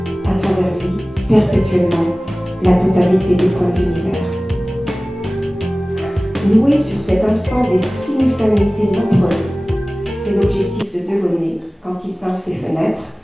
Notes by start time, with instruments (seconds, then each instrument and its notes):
Already playing: picked electric bass F1, steel-string acoustic guitar F3 A4, clean electric guitar G4
0.06 steel-string acoustic guitar E4, closed hi-hat
0.25 picked electric bass G1, kick, closed hi-hat
0.43 picked electric bass F1, steel-string acoustic guitar C4, snare, closed hi-hat
0.80 picked electric bass C2, steel-string acoustic guitar E4, closed hi-hat
0.99 closed hi-hat
1.17 picked electric bass C2, steel-string acoustic guitar G3, kick, closed hi-hat
1.36 closed hi-hat
1.48 clean electric guitar D5
1.53 picked electric bass G1, steel-string acoustic guitar A4, clean electric guitar C5, kick, closed hi-hat
1.72 closed hi-hat
1.91 steel-string acoustic guitar C4, snare, closed hi-hat
2.28 picked electric bass A1, steel-string acoustic guitar E4, snare, closed hi-hat
2.46 closed hi-hat
2.65 picked electric bass A#1, steel-string acoustic guitar A#2 G4, clean electric guitar A4, kick, closed hi-hat
3.01 steel-string acoustic guitar C#4, clean electric guitar G4, closed hi-hat
3.21 picked electric bass C#2, closed hi-hat
3.39 picked electric bass A#1, steel-string acoustic guitar A#3, snare, closed hi-hat
3.76 picked electric bass F2, steel-string acoustic guitar C#4, clean electric guitar G4, kick, closed hi-hat
3.96 closed hi-hat
4.13 picked electric bass F2, steel-string acoustic guitar F3, clean electric guitar A#4, closed hi-hat
4.32 closed hi-hat
4.49 picked electric bass C2, steel-string acoustic guitar G4, kick, closed hi-hat
4.68 closed hi-hat
4.86 steel-string acoustic guitar A#3, clean electric guitar A4, snare, closed hi-hat
5.24 picked electric bass G1, steel-string acoustic guitar C#4, clean electric guitar G4, snare, closed hi-hat
5.42 closed hi-hat
5.61 picked electric bass F1, steel-string acoustic guitar F3 G4, closed hi-hat
5.98 steel-string acoustic guitar E4, closed hi-hat
6.16 picked electric bass G1, kick, closed hi-hat
6.35 picked electric bass F1, steel-string acoustic guitar A3, snare, closed hi-hat
6.53 closed hi-hat
6.72 picked electric bass C2, steel-string acoustic guitar E4, closed hi-hat
6.91 closed hi-hat
7.09 steel-string acoustic guitar A3, kick, closed hi-hat
7.28 picked electric bass F2, closed hi-hat
7.45 picked electric bass C2, steel-string acoustic guitar G4, clean electric guitar C5, kick, closed hi-hat
7.64 picked electric bass A1, closed hi-hat
7.82 picked electric bass G1, steel-string acoustic guitar A3, snare, closed hi-hat
8.02 closed hi-hat
8.20 picked electric bass F1, steel-string acoustic guitar E4, closed hi-hat
8.39 closed hi-hat
8.57 picked electric bass G1, steel-string acoustic guitar G3, clean electric guitar A4, kick, closed hi-hat
8.94 steel-string acoustic guitar F4, clean electric guitar G4, closed hi-hat
9.13 picked electric bass A1, closed hi-hat
9.31 picked electric bass F1, steel-string acoustic guitar A#3, snare, closed hi-hat
9.68 picked electric bass C2, steel-string acoustic guitar F4, clean electric guitar G4, kick, closed hi-hat
9.88 closed hi-hat
10.06 picked electric bass D2, steel-string acoustic guitar A#3, clean electric guitar A#4, closed hi-hat
10.25 closed hi-hat
10.42 picked electric bass A1, steel-string acoustic guitar G4, kick, closed hi-hat
10.61 steel-string acoustic guitar A4, closed hi-hat
10.79 closed hi-hat